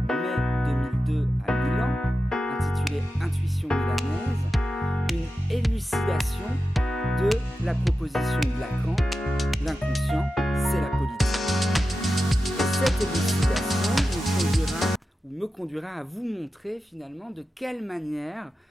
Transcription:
0.09 B3 D#4 F#4
0.37 B1
0.93 B1
1.48 B1 B3 D#4 F#4
2.04 B1
2.31 A#3 F#4 G#4
2.59 F#1
2.87 finger snap
3.15 F#1
3.70 F#1 A#3 F#4 G#4
3.98 finger snap
4.26 F#1
4.53 A#3 F#4 G#4, kick
4.81 F#1
5.09 finger snap, kick
5.37 F#1
5.65 kick
5.92 F#1 A#3 F#4 G#4
6.20 finger snap, kick
6.48 F#1
6.76 B3 D#4 F#4, kick
7.04 B1
7.31 finger snap, kick
7.59 B1
7.87 kick
8.15 B1 B3 D#4 F#4
8.43 finger snap, kick
8.70 B1
8.98 G#3 C#4 F4, kick
9.12 finger snap, closed hi-hat
9.26 C#2
9.40 closed hi-hat
9.53 finger snap, kick
9.68 closed hi-hat
9.81 C#2 D#5
9.95 closed hi-hat
10.09 F5
10.37 C#2 G#3 C#4 F4 G#5
10.65 A#5
10.92 C#2 A#5
11.20 C#3 G#3 A#3 C#4 F#4, kick, crash, shaker
11.34 clap, closed hi-hat, shaker
11.48 F#2, open hi-hat, shaker
11.62 closed hi-hat, shaker
11.76 kick, snare, clap, shaker
11.90 closed hi-hat, shaker
12.04 F#2, open hi-hat, shaker
12.18 closed hi-hat, shaker
12.31 kick, shaker
12.46 closed hi-hat, shaker
12.59 F#2 G#3 A#3 C#4 F#4, open hi-hat, shaker
12.73 closed hi-hat, shaker
12.87 kick, snare, clap, shaker
13.01 closed hi-hat, shaker
13.15 F#2, open hi-hat, shaker
13.28 closed hi-hat, shaker
13.42 G#3 A#3 C#4 F#4 G#4, kick, shaker
13.56 clap, closed hi-hat, shaker
13.70 F#2, open hi-hat, shaker
13.84 closed hi-hat, shaker
13.98 kick, snare, clap, shaker
14.12 closed hi-hat, shaker
14.26 F#2, open hi-hat, shaker
14.40 closed hi-hat, shaker
14.54 kick, shaker
14.68 closed hi-hat, shaker
14.81 F#2 G#3 A#3 C#4 F#4, open hi-hat, shaker

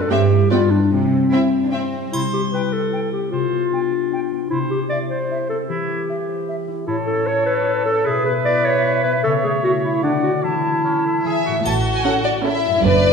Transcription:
Already playing: F#2 A3 D4 A4
0.02 A4
0.10 G2 C4 G4 E5 G5
0.31 E4 G4
0.50 G2 B3 F4 D5 G5
0.71 D4 G4
0.92 C3 C4
1.12 C4
1.32 C4 E4 G4 E5 G5
1.53 C5
1.63 D4
1.73 C4 E4 E5 G5
1.93 G3
2.12 C3 E4 C5, triangle
2.33 C4 G4
2.52 E4 B4 G5
2.73 G4 A4
2.92 E4 G5
3.12 C4 G4
3.31 C3 F4 C5
3.52 B3
3.72 D4 G5
3.92 G4
4.12 D4 G5
4.31 B3
4.50 C3 E4 C5
4.70 G4
4.89 E4 D5 E5
5.10 G4 C5
5.30 E4 E5
5.49 C4 A4
5.68 E3 E4 G4
5.89 E4
6.09 G4 E5
6.29 C5
6.48 G4 E5
6.68 E4
6.87 A2 E4 A4 C#5
7.07 C#4 A4
7.27 E4 C#5
7.46 A4 B4
7.66 E4
7.85 C#4 A4
8.05 B2 G#4 B4 E5
8.25 B3 B4
8.45 E4 D5
8.65 C#5
8.84 E4
9.04 B3 B4
9.23 C#3 A4 C#5
9.43 A3 G#4
9.63 E4 F#4
9.84 E4 C#5
10.02 D3 D4 D5 F#5
10.23 F#4 C#5
10.43 E3 E4 A5
10.64 E4
10.85 C#4 C#5
11.05 E4 A4
11.25 E3 G#4 E5 G#5
11.45 A2 E4 F#4 B4
11.52 A3
11.56 E4
11.61 A2 F#4 C#5
11.65 A1 A5, triangle
11.95 G#5
12.05 C#4 A4 F#5
12.24 D5
12.44 C#4 E4 A4 E5
12.66 F#2
12.71 A3
12.75 D4
12.80 F#2 D5
12.84 F#1 B4 D5

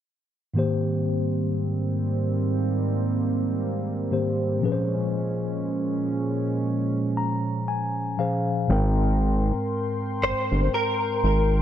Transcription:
0.54 G#2 D#3 G3 A#3 C4 G4
0.59 C5
4.11 G#2 D#3 A#3 G4 C5
4.61 A#2 F3 G#3 C#4 G#4
4.66 B4
4.72 C5
7.17 A#5
7.68 G#5
8.18 A#2 F3 C#4 G#4 C5 F5
8.67 G#1 G#2 G#3 C4 A#4 G5 C6
8.72 A#4
10.22 G1 C5
10.52 G1
10.74 A#4
11.24 G#1

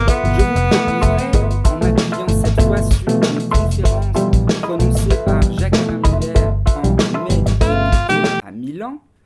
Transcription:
0.07 B3 F4 A4 B4 E5, kick, closed hi-hat
0.24 G1 B2 E3 F3 B3, closed hi-hat
0.39 kick, closed hi-hat
0.55 F1, muted hollow-body jazz guitar stroke, closed hi-hat
0.70 B2 E3 F3 G#3, muted hollow-body jazz guitar stroke, snare
0.77 A3
0.87 muted fingered electric bass stroke, muted hollow-body jazz guitar stroke, closed hi-hat
1.01 F1 F4 A4 B4 E5, kick, closed hi-hat
1.18 closed hi-hat
1.33 G1 F4 A4 B4 E5, kick, closed hi-hat
1.50 muted hollow-body jazz guitar stroke, closed hi-hat
1.64 F4 A4 B4 E5, kick, closed hi-hat
1.81 B1 B2 E3 F3 A3, muted hollow-body jazz guitar stroke, closed hi-hat
1.95 muted hollow-body jazz guitar stroke, snare
2.12 F4 A4 B4 E5, closed hi-hat
2.26 G1 B2 E3 F3 A3, muted hollow-body jazz guitar stroke, closed hi-hat
2.44 G#1, muted hollow-body jazz guitar stroke, snare, closed hi-hat
2.58 G1 B2 E3 F3 A3 F4 A4 B4 E5, kick, closed hi-hat
2.77 closed hi-hat
2.91 kick, snare, closed hi-hat
3.07 B2 E3 F3 A3, muted hollow-body jazz guitar stroke, closed hi-hat
3.22 muted hollow-body jazz guitar stroke, snare
3.37 muted hollow-body jazz guitar stroke, closed hi-hat
3.51 F1 F4 A4 B4 E5, kick, closed hi-hat
3.69 muted hollow-body jazz guitar stroke, closed hi-hat
3.84 G1 F4 A4 B4 E5, kick, closed hi-hat
4.01 muted hollow-body jazz guitar stroke, closed hi-hat
4.14 B2 E3 F3 G3 F4 A4 B4 E5, closed hi-hat
4.33 A#1, muted hollow-body jazz guitar stroke, kick, closed hi-hat
4.47 muted hollow-body jazz guitar stroke, snare
4.63 F4 A4 B4 E5
4.78 B1 B2 E3 F3 A3, muted hollow-body jazz guitar stroke, closed hi-hat
4.95 G#1, muted hollow-body jazz guitar stroke, snare, closed hi-hat
5.10 F4 A4 B4 E5, kick, closed hi-hat
5.26 G1 B2 E3 F3 G3, closed hi-hat
5.42 kick, closed hi-hat
5.58 F1, muted hollow-body jazz guitar stroke, closed hi-hat
5.72 B2 E3 F3 A3, muted hollow-body jazz guitar stroke, snare
5.89 muted hollow-body jazz guitar stroke, muted fingered electric bass stroke
6.04 F1 F4 A4 B4 E5, kick, closed hi-hat
6.20 muted hollow-body jazz guitar stroke, closed hi-hat
6.35 G1 F4 A4 B4 E5, kick, closed hi-hat
6.51 muted hollow-body jazz guitar stroke
6.66 F4 A4 B4 E5, kick, closed hi-hat
6.83 B1 B2 E3 F3 G3, muted hollow-body jazz guitar stroke, closed hi-hat
6.98 muted hollow-body jazz guitar stroke, snare
7.14 F4 A4 B4 E5
7.29 G1 B2 E3 F3 G3, muted hollow-body jazz guitar stroke, closed hi-hat
7.46 G#1, muted hollow-body jazz guitar stroke, snare, closed hi-hat
7.61 G1 B2 D3 F3 A3 F4 A4 B4 E5, kick, closed hi-hat
7.92 kick, snare, closed hi-hat
8.09 B2 E3 F3 G#3 G4, muted hollow-body jazz guitar stroke, closed hi-hat
8.16 A3
8.23 muted hollow-body jazz guitar stroke, snare

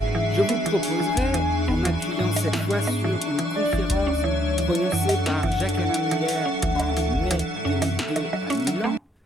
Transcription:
Already playing: G#2 F#3 D4 F#4 G#4 B4 E5 C#6
0.15 E3
0.49 B3, closed hi-hat
0.66 E3, closed hi-hat
0.83 G#5, open hi-hat
1.00 E3
1.17 E2, kick, closed hi-hat
1.34 E3, closed hi-hat
1.68 B3, kick
1.85 E3, closed hi-hat
2.02 closed hi-hat
2.19 G#2 E3
2.36 open hi-hat, high bongo
2.48 high bongo
2.53 E3, snare, closed hi-hat
2.59 high bongo
2.70 closed hi-hat
2.87 B3, high bongo
3.04 E3
3.22 closed hi-hat
3.38 E3, closed hi-hat
3.55 D5
3.73 E3, kick
3.90 D2, kick, closed hi-hat
4.07 C#4
4.24 E3 A4 C#5
4.58 E3, closed hi-hat
4.75 closed hi-hat
4.92 F#2 E3 F#5
5.09 open hi-hat, high bongo
5.26 C#4, snare, closed hi-hat
5.43 E3, kick, closed hi-hat
5.52 closed hi-hat
5.60 closed hi-hat
5.69 closed hi-hat
5.77 E3
5.94 closed hi-hat
6.11 E3, closed hi-hat
6.28 open hi-hat
6.45 C#4
6.62 D2 E3, kick, closed hi-hat
6.80 closed hi-hat, high bongo
6.97 E3, open hi-hat
7.14 kick
7.31 E3, closed hi-hat
7.39 closed hi-hat
7.65 F#2 C#4
7.82 E3, open hi-hat, high bongo
7.99 snare, closed hi-hat
8.16 E3, closed hi-hat, high bongo
8.33 F#3, high bongo
8.50 C#4, closed hi-hat
8.53 closed hi-hat
8.55 closed hi-hat
8.57 closed hi-hat
8.60 closed hi-hat
8.62 closed hi-hat
8.65 F#3, closed hi-hat
8.67 closed hi-hat
8.84 A3

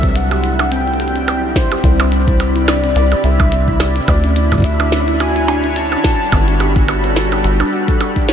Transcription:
Already playing: C2 C3 F#3 C4 D4 A4 E5 B5
0.03 C4, kick, closed hi-hat
0.09 E4
0.16 E4 F#5, closed hi-hat
0.31 G4, closed hi-hat, percussion blips
0.44 E4, closed hi-hat
0.59 D4, closed hi-hat, percussion blips
0.72 C4 D5 G5, closed hi-hat
0.87 E4, closed hi-hat
0.94 closed hi-hat
1.00 G4, closed hi-hat
1.08 closed hi-hat
1.15 E4, closed hi-hat
1.28 D4, closed hi-hat, percussion blips
1.44 C4
1.56 E4 C5, kick, snare, closed hi-hat
1.72 G4, closed hi-hat, percussion blips
1.84 C2 E4, kick, closed hi-hat
2.00 D4, closed hi-hat, percussion blips
2.12 C4, closed hi-hat
2.28 E4, kick, closed hi-hat
2.40 G4, closed hi-hat, percussion blips
2.56 E4, closed hi-hat
2.68 D4 D5, snare, closed hi-hat, percussion blips
2.84 C4, closed hi-hat
2.96 C2 E4, closed hi-hat
3.12 G4, closed hi-hat, percussion blips
3.24 C2 E4 E5, closed hi-hat
3.40 D4, kick, closed hi-hat, percussion blips
3.52 C4, closed hi-hat
3.68 E4, kick
3.80 G4 D5, snare, closed hi-hat, percussion blips
3.96 E4, closed hi-hat
4.08 D2 D3 D4, kick, closed hi-hat, percussion blips
4.14 D4
4.24 C#4, closed hi-hat
4.36 E4 F#4, closed hi-hat
4.52 F#4, kick, closed hi-hat, percussion blips
4.54 kick
4.58 kick
4.60 kick
4.62 E4 E5, kick, closed hi-hat
4.80 D4, closed hi-hat, percussion blips
4.92 C#4, snare
4.97 C#5
5.08 E4, closed hi-hat
5.20 F#4 G#5, closed hi-hat, percussion blips
5.36 E4, closed hi-hat
5.48 D4, closed hi-hat, percussion blips
5.64 C#4, closed hi-hat
5.76 E4 A5, closed hi-hat
5.92 F#4, percussion blips
6.04 G3 F#4 A5, kick, snare
6.20 D4
6.32 G1 B3, kick, closed hi-hat, percussion blips
6.42 A4
6.48 F#4, closed hi-hat
6.60 G4, closed hi-hat, percussion blips
6.76 F#4, kick, closed hi-hat
6.88 D4, closed hi-hat, percussion blips
7.04 B3, closed hi-hat
7.09 G4
7.16 F#4, snare, closed hi-hat
7.32 G4, closed hi-hat, percussion blips
7.44 G1 F#4, closed hi-hat
7.60 D4, closed hi-hat, percussion blips
7.73 F#4
7.88 A4, kick, closed hi-hat
8.01 D4, closed hi-hat, percussion blips
8.16 D4, kick, closed hi-hat
8.29 G4 C#5, snare, closed hi-hat

